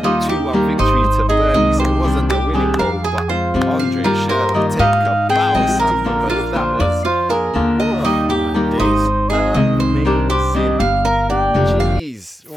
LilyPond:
<<
  \new Staff \with { instrumentName = "Cuban tres" } { \time 4/4 \key ees \major \tempo 4 = 120 ees'8 g'4 ees'4 aes'8 ees''8 c''8~ | c''8 g'4 f''8 aes'8 c''4 f''8 | f'8 bes'4 ees'4 aes'8 ees''8 bes'8~ | bes'8 f'4 d''8 f'8 bes'4 ees''8 |
ees'8 g'4 ees'4 aes'8 ees''8 c''8~ | c''8 g'4 f''8 bes'8 d''4 f''8 | }
  \new Staff \with { instrumentName = "Muted trumpet" } { \time 4/4 \key ees \major f'8 g'8 bes'8 c''4 ees''4 g'8~ | g'8 g'8 aes'8 bes'8 aes'8 f'4 r8 | bes'8 c''8 ees''8 f''4 g''4 bes'8~ | bes'8 bes'8 c''8 d''8 c''8 aes'4 r8 |
g'8 g'8 bes'8 c''4 ees''4 r8 | bes'8 c''8 ees''8 f''4 g''4 r8 | }
  \new Staff \with { instrumentName = "Nylon-string guitar" } { \time 4/4 \key ees \major <ees g bes ees' g'>8 <bes ees' g'>8 <ees g bes ees' g'>8 <bes ees' g'>8 r8 <c' ees' aes'>8 <ees aes c' ees' aes'>4 | <c ees g d' g'>8 <g d' g'>8 <c ees g d' g'>8 <g d' g'>8 r8 <aes c' f'>8 <c f c' f'>4 | <ees g bes f' g'>8 <bes f' g'>8 <ees g bes f' g'>8 <bes f' g'>8 r8 <aes c' aes'>8 <ees aes c' aes'>4 | <d bes d' f'>8 <bes d' f'>8 <d bes d' f'>8 <bes d' f'>8 r8 <bes d' f'>8 <d bes d' f'>4 |
<ees g bes ees' g'>8 <bes ees' g'>8 <ees g bes ees' g'>8 <bes ees' g'>8 r8 <c' ees' aes'>8 <ees aes c' ees' aes'>4 | <c ees g d' g'>8 <g d' g'>8 <c ees g d' g'>8 <g d' g'>8 r8 <bes d' g'>8 <d f bes d' g'>4 | }
  \new Staff \with { instrumentName = "Upright bass" } { \clef bass \time 4/4 \key ees \major ees,4. aes,,4. c,4~ | c,4. f,4. g,4~ | g,4. aes,4. bes,,4~ | bes,,4. f,4. ees,4~ |
ees,4. aes,,4. c,4~ | c,4. g,,4. f,,4 | }
>>